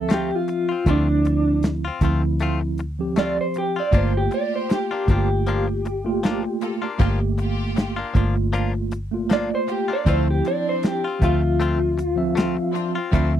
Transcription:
Already playing: fingered electric bass D2, tine electric piano F3 C4 E5, clean electric guitar A4
0.09 clean electric guitar A3 C4 F4, snare, closed hi-hat
0.14 clean electric guitar G4
0.31 muted clean electric guitar stroke
0.35 clean electric guitar F4
0.48 muted clean electric guitar stroke, closed hi-hat
0.69 clean electric guitar C4 F4
0.86 fingered electric bass D2, tine electric piano F3 C4 E4, clean electric guitar A3 C4 F4, kick, closed hi-hat
0.90 clean electric guitar D4
1.09 muted clean electric guitar stroke
1.25 muted clean electric guitar stroke, closed hi-hat
1.63 muted clean electric guitar stroke, snare, closed hi-hat
1.85 clean electric guitar C4 F4
2.01 fingered electric bass D2, tine electric piano F3 C4 E4, clean electric guitar A3 C4 F4, kick, closed hi-hat
2.23 muted clean electric guitar stroke
2.39 clean electric guitar A3 C4 F4, closed hi-hat
2.61 muted clean electric guitar stroke
2.78 muted clean electric guitar stroke, closed hi-hat
2.99 tine electric piano F3 C4 G4
3.16 clean electric guitar A3 C4 F4 D5, snare, closed hi-hat
3.39 clean electric guitar C5, muted clean electric guitar stroke
3.54 muted clean electric guitar stroke, closed hi-hat
3.58 clean electric guitar G4
3.76 clean electric guitar C4 F4 D5
3.91 fingered electric bass G1, clean electric guitar F3 A#3 D4 F4, tine electric piano A3 A#3 F4, string section A#3 F4 G4, kick, closed hi-hat
3.97 clean electric guitar C5
4.14 clean electric guitar G4, muted clean electric guitar stroke
4.30 string section F4 G4, muted clean electric guitar stroke, closed hi-hat
4.34 clean electric guitar D5
4.56 clean electric guitar C5
4.70 clean electric guitar G4, muted clean electric guitar stroke, snare, closed hi-hat
4.91 clean electric guitar A#3 D4 F4
5.07 fingered electric bass G1, clean electric guitar F3 A#3 D4, tine electric piano A3 A#3 F4, kick, closed hi-hat
5.11 clean electric guitar F4 G4
5.30 muted clean electric guitar stroke
5.47 clean electric guitar F3 A#3 D4 F4, closed hi-hat
5.68 muted clean electric guitar stroke
5.85 muted clean electric guitar stroke, closed hi-hat
6.04 tine electric piano A3 A#3 F4
6.23 clean electric guitar F3 A#3 D4 F4, snare, closed hi-hat
6.44 muted clean electric guitar stroke
6.61 string section A#3 F4 A4, muted clean electric guitar stroke, closed hi-hat
6.82 clean electric guitar A#3 D4 F4
6.98 fingered electric bass G1, clean electric guitar F3 A#3 D4 F4, tine electric piano A3 A#3 G4, string section A#3 F4 G4, kick, closed hi-hat
7.20 muted clean electric guitar stroke
7.38 string section F4 G4, muted clean electric guitar stroke, closed hi-hat
7.76 muted clean electric guitar stroke, snare, closed hi-hat
7.96 clean electric guitar A#3 D4 F4
8.14 fingered electric bass G1, clean electric guitar F3 A#3 D4 F4, tine electric piano A3 A#3 F4, kick, closed hi-hat
8.36 muted clean electric guitar stroke
8.53 clean electric guitar F3 A#3 D4 F4, closed hi-hat
8.73 muted clean electric guitar stroke
8.91 muted clean electric guitar stroke, closed hi-hat
9.11 tine electric piano A3 A#3 F4
9.30 clean electric guitar F3 A#3 D4 F4 D5, snare, closed hi-hat
9.51 muted clean electric guitar stroke
9.55 clean electric guitar C5
9.66 string section A#3 F4 G4, muted clean electric guitar stroke, closed hi-hat
9.72 clean electric guitar G4
9.88 clean electric guitar A#3 D4 F4
9.93 clean electric guitar D5
10.05 fingered electric bass D2, tine electric piano F3 C4 E4, clean electric guitar A3 C4 F4, string section C4 D4 F4, kick, closed hi-hat
10.09 clean electric guitar C5
10.28 clean electric guitar G4, muted clean electric guitar stroke
10.44 string section C4 D4, clean electric guitar D5, muted clean electric guitar stroke, closed hi-hat
10.69 clean electric guitar C5
10.83 muted clean electric guitar stroke, snare, closed hi-hat
10.87 clean electric guitar G4
11.04 clean electric guitar C4 F4
11.20 fingered electric bass D2, tine electric piano F3 C4 E5, clean electric guitar A3 C4, kick, closed hi-hat
11.24 clean electric guitar F4
11.42 muted clean electric guitar stroke
11.60 clean electric guitar A3 C4 F4, closed hi-hat
11.79 muted clean electric guitar stroke
11.98 muted clean electric guitar stroke, closed hi-hat
12.16 tine electric piano F3 C4 E5
12.35 clean electric guitar A3 C4 F4, snare, closed hi-hat
12.57 muted clean electric guitar stroke
12.72 string section C4 D4 F4, muted clean electric guitar stroke, closed hi-hat
12.95 clean electric guitar C4 F4
13.11 fingered electric bass D2, tine electric piano F3 C4 E5, clean electric guitar A3 C4 F4, string section C4 D4 E4, kick, closed hi-hat
13.35 muted clean electric guitar stroke

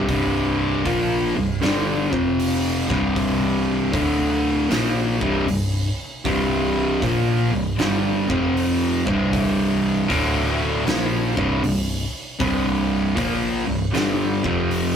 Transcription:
0.08 picked electric bass C1, distorted electric guitar C2 G2 C3, kick, open hi-hat
0.85 picked electric bass A#1, distorted electric guitar A#2 F3 A#3, kick, open hi-hat
1.36 picked electric bass C1, distorted electric guitar C2 G2
1.62 picked electric bass G1, distorted electric guitar G2 D3 G3, snare, open hi-hat
2.12 picked electric bass F1, distorted electric guitar F2 C3 F3, kick
2.39 open hi-hat
2.89 picked electric bass C1, distorted electric guitar C2 G2 C3, kick, snare
3.16 kick, open hi-hat
3.93 picked electric bass D1, distorted electric guitar D2 A2 D3, kick, open hi-hat
4.70 picked electric bass A#1, distorted electric guitar A#2 F3 A#3, snare, open hi-hat
5.21 picked electric bass C1, distorted electric guitar C2 G2 C3, kick
5.48 picked electric bass C1, distorted electric guitar C2 G2, open hi-hat
6.25 picked electric bass C1, distorted electric guitar C2 G2 C3, kick, open hi-hat
7.02 picked electric bass A#1, distorted electric guitar A#2 F3 A#3, kick, open hi-hat
7.52 picked electric bass C1, distorted electric guitar C2 G2
7.78 picked electric bass G1, distorted electric guitar G2 D3 G3, snare, open hi-hat
8.28 picked electric bass F1, distorted electric guitar F2 C3 F3, kick
8.57 open hi-hat
9.05 picked electric bass C1, distorted electric guitar C2 G2 C3, kick
9.33 kick, open hi-hat
10.08 picked electric bass D1, distorted electric guitar D2 A2 D3, kick, open hi-hat
10.85 picked electric bass A#1, distorted electric guitar A#2 F3 A#3, snare, open hi-hat
11.36 picked electric bass C1, distorted electric guitar C2 G2 C3, kick
11.63 picked electric bass C1, distorted electric guitar C2 G2, open hi-hat
12.39 picked electric bass C1, distorted electric guitar C2 G2 C3, kick, open hi-hat
13.16 picked electric bass A#1, distorted electric guitar A#2 F3 A#3, kick, open hi-hat
13.67 picked electric bass C1, distorted electric guitar C2 G2
13.93 picked electric bass G1, distorted electric guitar G2 D3 G3, snare, open hi-hat
14.43 picked electric bass F1, distorted electric guitar F2 C3 F3, kick
14.71 open hi-hat

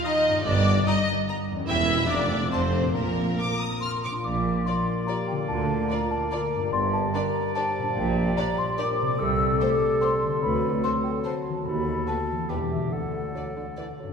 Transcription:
Already playing: harp D#3 D#4 G4 A#4
0.04 viola section D#4, violin section D#5 A#5, celesta D#6
0.29 harp G2
0.33 harp D#4
0.38 harp G4
0.42 cello section G2, harp A#4, violin section D5, celesta D6
0.46 double bass section G1, tuba G1, viola section D4
0.87 viola section D#4, violin section D#5 A#5, celesta D#6
1.28 violin section A#5
1.51 harp E2
1.56 harp C#4
1.60 harp G4
1.64 harp A#4
1.69 double bass section E1, tuba E1, cello section E2, viola section E4, violin section E5 G5, celesta E6
1.92 harp F2
1.97 harp A#3
2.01 harp F4
2.06 double bass section F1, harp A#4
2.10 tuba F1, cello section F2, viola section D4, violin section D5 A#5, celesta D6
2.34 harp F2
2.38 harp C4
2.43 harp F4
2.47 double bass section F1, harp A4
2.52 tuba F1, cello section F2, viola section C4, violin section C5 A5, celesta C6
2.77 harp A#2
2.82 harp D4
2.86 harp F4
2.91 double bass section A#1, harp A#4
2.95 tuba A#1, cello section A#2, viola section A#3, violin section A#4, celesta A#5
3.38 violin section D6
3.60 celesta A#5, flute A#5, violin section D#6
3.81 celesta C6, flute C6, violin section F6
4.04 harp A#2, violin section D6
4.11 harp D4
4.16 harp F4
4.20 harp A#4
4.25 double bass section A#1, tuba A#1, cello section A#2, bassoon A#3, french horn section D4, clarinet D5, celesta D6, flute D6
4.66 viola section F4, french horn section F4, violin section A#4 D5, celesta C6, flute C6
5.07 viola section F4, french horn section G4, violin section A#4 D5, celesta A#5, flute A#5
5.28 harp D3, celesta G5, flute G5
5.36 harp D4
5.40 harp F4
5.45 double bass section D2, french horn section F4, harp A#4, flute A5, celesta A5
5.49 tuba D2, cello section D3
5.90 viola section F4, violin section A#4 D5, flute A#5
6.11 celesta A5, flute A5
6.31 viola section F4, french horn section A#4, violin section A#4 D5, flute A#5
6.55 harp G2
6.59 harp D4
6.64 harp G4
6.68 french horn section G4, harp A#4
6.73 double bass section G1, tuba G1, cello section G2, bassoon G3, clarinet D5, celesta C6, flute C6
6.93 flute A5, celesta A5
7.14 viola section D4, violin section G4 D5, french horn section A#4, flute A#5, celesta A#5
7.55 viola section D4, violin section G4 D5, french horn section C5, flute A5, celesta A5
7.78 harp A#2
7.83 harp D4
7.87 harp G4
7.92 harp A#4
7.96 tuba A#1, double bass section A#1, cello section A#2, celesta G5, flute G5
8.37 viola section D4, violin section G4 D5, celesta A#5, flute A#5
8.58 flute C6, celesta C6
8.78 viola section D4, violin section G4 D5, french horn section A#4, flute D6, celesta D6
9.01 harp C3
9.06 harp C4
9.10 harp G4
9.15 harp A4
9.19 double bass section C2, tuba C2, cello section C3, bassoon G3, french horn section A4, clarinet A4, flute E6, celesta E6
9.60 viola section A3, violin section G4 C5, flute D6, celesta D6
10.01 viola section A3, violin section G4 C5, flute C6, celesta C6
10.24 harp D3
10.29 harp C4
10.34 harp F#4
10.38 harp A4
10.42 double bass section D2, cello section D2, tuba D2, bassoon F#3, french horn section B4, flute B5, celesta B5
10.84 viola section A3, violin section F#4 C5, french horn section A4, flute C6, celesta C6
11.04 celesta G5, flute G5
11.24 viola section A3, violin section F#4 C5, french horn section F#4, flute A5, celesta A5
11.49 harp D#3
11.53 harp B3
11.58 harp F#4
11.62 double bass section D#2, cello section D#2, french horn section F#4, harp A4, flute B5, celesta B5
11.67 tuba D#2, clarinet A4
12.07 viola section A3, violin section F#4 B4, flute A5, celesta A5
12.32 harp E3
12.36 harp B3
12.41 harp E4
12.45 cello section E2, harp G4, french horn section G4, flute G5
12.49 double bass section E1, tuba E1, bassoon E3, viola section G3, violin section G4 B4, clarinet G4, celesta G5
12.70 flute E5, celesta E5
12.75 harp D3
12.80 harp D4
12.84 harp A4
12.92 double bass section D2, cello section D2, tuba D2, bassoon D3, french horn section A4, clarinet A4, flute F#5, celesta F#5
13.34 bassoon F#3, viola section A3, violin section D4 D5
13.56 bassoon D3
13.78 bassoon E3, viola section A3, violin section D4 D5
13.99 bassoon F#3
14.04 harp G2
14.08 harp D4

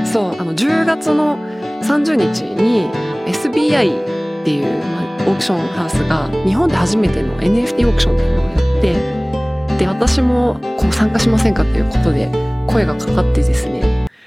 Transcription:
Already playing: steel-string acoustic guitar B2 F#3 A3 D4 F#4
0.12 steel-string acoustic guitar A3 D4 F#4
0.32 nylon-string guitar F#4
0.68 steel-string acoustic guitar B2 F#3 A3 D4 F#4
0.86 steel-string acoustic guitar A3 D4 F#4
1.06 steel-string acoustic guitar F#3 A3 D4 F#4, nylon-string guitar A4
1.62 steel-string acoustic guitar A3 D4 F#4
1.81 steel-string acoustic guitar F#3 A3 D4 F#4
2.19 steel-string acoustic guitar B2 F#3 A3 D4 F#4, nylon-string guitar A4
2.37 steel-string acoustic guitar A3 D4 F#4
2.56 steel-string acoustic guitar E3 G3 B3 E4, nylon-string guitar A4
2.75 steel-string acoustic guitar E3 G3 B3 E4
2.93 steel-string acoustic guitar G2 D3 E3 G3 B3 E4
3.13 steel-string acoustic guitar E3 G3 B3 E4
3.34 nylon-string guitar G4
3.53 nylon-string guitar B4
3.68 steel-string acoustic guitar G2 D3 E3 G3 B3 E4
3.87 steel-string acoustic guitar E3 G3 B3 E4
4.06 steel-string acoustic guitar E3 G3 B3 E4
4.27 nylon-string guitar A4
4.62 steel-string acoustic guitar E3 G3 B3 E4
4.81 steel-string acoustic guitar E3 G3 B3 E4
5.18 steel-string acoustic guitar G2 D3 E3 G3 B3 E4
5.38 steel-string acoustic guitar E3 G3 B3 E4
5.56 steel-string acoustic guitar E3 G3 B3 E4
5.74 steel-string acoustic guitar E3 G3 B3 E4
5.93 upright bass E1, steel-string acoustic guitar E2 B2 E3 G3 D4 E4
6.13 steel-string acoustic guitar E3 G3 D4 E4
6.33 nylon-string guitar A4
6.69 steel-string acoustic guitar E2 B2 E3 G3 D4 E4
6.87 steel-string acoustic guitar E3 G3 D4 E4
7.05 upright bass E1, steel-string acoustic guitar E3 G3 D4 E4, nylon-string guitar G4
7.46 nylon-string guitar B4
7.62 steel-string acoustic guitar E3 G3 D4 E4
7.80 upright bass E1, steel-string acoustic guitar E3 G3 D4 E4, nylon-string guitar B4
8.17 steel-string acoustic guitar E2 B2 E3 G3 D4 E4
8.37 steel-string acoustic guitar E3 G3 D4 E4
8.55 upright bass C2, steel-string acoustic guitar E3 G3 D4 E4, nylon-string guitar B4
8.74 steel-string acoustic guitar E3 G3 D4 E4
8.93 upright bass D2, steel-string acoustic guitar D3 A3 C4 G4
9.11 steel-string acoustic guitar A3 C4 G4
9.33 nylon-string guitar C5
9.68 steel-string acoustic guitar D3 A3 C4 G4
10.05 upright bass D2, steel-string acoustic guitar D3 A3 C4 G4
10.63 steel-string acoustic guitar A3 C4 G4
10.81 upright bass D2, steel-string acoustic guitar D3 A3 C4 G4
11.19 upright bass C2, steel-string acoustic guitar D3 A3 C4 G4
11.38 steel-string acoustic guitar A3 C4 G4
11.56 upright bass A1, steel-string acoustic guitar D3 A3 C4 G4
11.74 steel-string acoustic guitar A3 C4 G4
11.93 upright bass B1, steel-string acoustic guitar B2 F#3 A3 D4 F#4
12.12 steel-string acoustic guitar A3 D4 F#4
12.33 nylon-string guitar A4
12.69 steel-string acoustic guitar B2 F#3 A3 D4 F#4
13.06 upright bass B1, steel-string acoustic guitar F#3 A3 D4 F#4, nylon-string guitar B4
13.63 steel-string acoustic guitar A3 D4 F#4
13.81 upright bass B1, steel-string acoustic guitar F#3 A3 D4 F#4, nylon-string guitar A4

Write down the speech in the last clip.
そう、あの、10月の 30日に SBI っ ていう、まあ、オークションハウスが日本で初めての NFT オークションっていうのをやって、うん で、私もこう参加しませんかっていうことで声がかかってですね。